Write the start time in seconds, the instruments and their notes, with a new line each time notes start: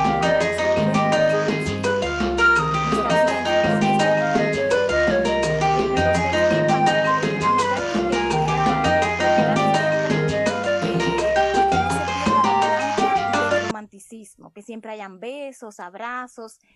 Already playing: upright bass C2, cuban tres G4
0.04 steel-string acoustic guitar C3 D#3 A#3 C4 G4, high bongo, high conga, short guiro, maracas
0.08 flute F5
0.22 upright bass F2, steel-string acoustic guitar A#3 C4 G4, cuban tres D#4, flute D5, high bongo, low conga, short guiro, claves, maracas
0.40 cuban tres G#4, flute D#5, muted steel-string acoustic guitar stroke, high bongo, high conga, low conga, long guiro, maracas
0.58 steel-string acoustic guitar G#3 C4 F4, cuban tres D#4, flute G4, high conga, maracas
0.75 upright bass G#2, steel-string acoustic guitar C3 D#3 G#3 C4 F4, high bongo, low bongo, high conga, short guiro, claves, maracas
0.80 flute C5
0.94 cuban tres G4, flute D#5, high bongo, high conga, short guiro, maracas
1.12 steel-string acoustic guitar D#3 C4 D#4 G#4, cuban tres D#4, flute D5, high bongo, long guiro, maracas
1.30 flute G#4, high bongo, high conga, claves, maracas
1.48 steel-string acoustic guitar D#3 G3 C4 D#4 G#4, cuban tres G#4, high bongo, high conga, short guiro, maracas
1.66 upright bass G2, steel-string acoustic guitar C4 D#4 G#4, high bongo, high conga, short guiro, maracas
1.84 cuban tres B4, muted steel-string acoustic guitar stroke, high bongo, high conga, long guiro, claves, maracas
2.01 upright bass D2, steel-string acoustic guitar B3 F4, cuban tres F5, high conga, maracas
2.19 upright bass C2, steel-string acoustic guitar G3 B3 F4, high bongo, low bongo, high conga, short guiro, maracas
2.38 cuban tres A#4, flute F6, high bongo, short guiro, maracas
2.55 steel-string acoustic guitar C3 D#3 A#3 C4 G4, flute D#6, high bongo, high conga, long guiro, claves, maracas
2.74 cuban tres G4, high bongo, high conga, maracas
2.92 steel-string acoustic guitar C3 D#3 A#3 C4 G4, high bongo, high conga, short guiro, maracas
3.09 upright bass F2, steel-string acoustic guitar A#3 C4 G4, cuban tres D#4, flute A#5, high bongo, low conga, short guiro, claves, maracas
3.28 cuban tres G#4, flute G#5, muted steel-string acoustic guitar stroke, high bongo, high conga, long guiro, maracas
3.45 steel-string acoustic guitar G#3 C4 F4, cuban tres D#4, flute G5, high conga, maracas
3.62 upright bass G#2, steel-string acoustic guitar C3 D#3 G#3 C4 F4, high bongo, low bongo, high conga, short guiro, claves, maracas
3.67 flute F5
3.81 cuban tres G4, flute G5, high bongo, high conga, short guiro, maracas
3.99 steel-string acoustic guitar D#3 C4 D#4 G#4, cuban tres D#4, flute G#5, high bongo, high conga, long guiro, maracas
4.17 flute F5, high bongo, high conga, claves, maracas
4.34 steel-string acoustic guitar D#3 G3 C4 D#4 G#4, cuban tres G#4, high bongo, high conga, short guiro, maracas
4.39 flute D#5
4.53 upright bass G2, steel-string acoustic guitar C4 D#4 G#4, flute C#5, high bongo, high conga, short guiro, maracas
4.71 cuban tres B4, flute D5, muted steel-string acoustic guitar stroke, high bongo, high conga, long guiro, claves, maracas
4.89 upright bass D2, steel-string acoustic guitar B3 F4, flute D#5, cuban tres F5, high conga, maracas
5.07 upright bass C2, steel-string acoustic guitar G3 B3 F4, high bongo, low bongo, high conga, short guiro, maracas
5.11 flute C#5
5.25 cuban tres A#4, flute D#5, high bongo, high conga, short guiro, maracas
5.42 steel-string acoustic guitar C3 D#3 A#3 C4 G4, high bongo, high conga, long guiro, claves, maracas
5.61 cuban tres G4, high bongo, high conga, maracas
5.78 steel-string acoustic guitar C3 D#3 A#3 C4 G4, high bongo, high conga, short guiro, maracas
5.96 upright bass F2, steel-string acoustic guitar A#3 C4 G4, cuban tres D#4, flute G5, high bongo, low conga, short guiro, claves, maracas
6.14 cuban tres G#4, flute G#5, muted steel-string acoustic guitar stroke, high bongo, high conga, low conga, long guiro, maracas
6.32 steel-string acoustic guitar G#3 C4 F4, cuban tres D#4, flute C5, high conga, maracas
6.50 upright bass G#2, steel-string acoustic guitar C3 D#3 G#3 C4 F4, high bongo, low bongo, high conga, short guiro, claves, maracas
6.55 flute D#5
6.68 cuban tres G4, flute G5, high bongo, high conga, short guiro, maracas
6.86 steel-string acoustic guitar D#3 C4 D#4 G#4, cuban tres D#4, high bongo, high conga, long guiro, maracas
6.90 flute G#5
7.04 flute C6, high bongo, high conga, claves, maracas
7.22 steel-string acoustic guitar D#3 G3 C4 D#4 G#4, cuban tres G#4, high bongo, high conga, short guiro, maracas
7.40 upright bass G2, steel-string acoustic guitar C4 D#4 G#4, flute C6, high bongo, high conga, short guiro, maracas
7.58 cuban tres B4, muted steel-string acoustic guitar stroke, high bongo, high conga, long guiro, claves, maracas
7.62 flute B5
7.76 upright bass D2, steel-string acoustic guitar B3 F4, flute D5, cuban tres F5, high conga, maracas
7.94 upright bass C2, steel-string acoustic guitar G3 B3 F4, high bongo, low bongo, high conga, short guiro, maracas
7.98 flute F5
8.12 cuban tres A#4, flute G#5, high bongo, high conga, short guiro, maracas
8.29 steel-string acoustic guitar C3 D#3 A#3 C4 G4, flute G5, high bongo, high conga, long guiro, claves, maracas
8.46 cuban tres G4, flute G#5, high bongo, high conga, maracas
8.57 flute G5
8.65 steel-string acoustic guitar C3 D#3 A#3 C4 G4, high bongo, high conga, short guiro, maracas
8.69 flute F5
8.83 upright bass F2, steel-string acoustic guitar A#3 C4 G4, cuban tres D#4, flute G5, high bongo, low conga, short guiro, claves, maracas
9.01 cuban tres G#4, muted steel-string acoustic guitar stroke, high bongo, high conga, long guiro, maracas
9.05 flute G#5
9.18 steel-string acoustic guitar G#3 C4 F4, cuban tres D#4, flute G5, high conga, maracas
9.37 upright bass G#2, steel-string acoustic guitar C3 D#3 G#3 C4 F4, high bongo, low bongo, high conga, short guiro, claves, maracas
9.42 flute F5
9.56 cuban tres G4, flute D5, high bongo, high conga, short guiro, maracas
9.73 steel-string acoustic guitar D#3 C4 D#4 G#4, cuban tres D#4, high bongo, high conga, long guiro, maracas
9.78 flute D#5
9.92 flute G4, high bongo, high conga, claves, maracas
10.09 steel-string acoustic guitar D#3 G3 C4 D#4 G#4, cuban tres G#4, high bongo, high conga, short guiro, maracas
10.14 flute A#4
10.27 upright bass G2, steel-string acoustic guitar C4 D#4 G#4, flute D#5, high bongo, high conga, short guiro, maracas
10.46 cuban tres B4, muted steel-string acoustic guitar stroke, high bongo, high conga, long guiro, claves, maracas
10.50 flute F5
10.63 steel-string acoustic guitar B3 F4, flute D5, cuban tres F5, maracas
10.81 upright bass C2, steel-string acoustic guitar G3 B3 F4, high bongo, low bongo, low conga, short guiro, maracas
10.94 low conga
11.00 cuban tres A#4, high bongo, short guiro, maracas
11.06 low conga
11.18 flute D#5, high bongo, high conga, long guiro, claves, maracas
11.36 cuban tres G4, high conga
11.54 flute G5, high bongo, high conga, short guiro, maracas
11.72 upright bass F2, cuban tres F5, flute G#5, high conga, low conga, short guiro, claves, maracas
11.89 high bongo, high conga, low conga, long guiro, maracas
12.08 cuban tres C5, high conga
12.26 upright bass G#2, flute C6, high bongo, low bongo, high conga, short guiro, claves, maracas
12.43 cuban tres G4, flute A#5, high conga, short guiro, maracas
12.61 cuban tres D#4, high bongo, high conga, long guiro, maracas
12.79 flute G#5, high conga, claves, maracas
12.97 cuban tres G4, flute G5, high bongo, high conga, short guiro, maracas
13.15 upright bass G2, flute F5, high bongo, high conga, short guiro, maracas
13.33 cuban tres D4, high bongo, high conga, long guiro, claves, maracas
13.51 cuban tres F4, flute D5, high bongo, high conga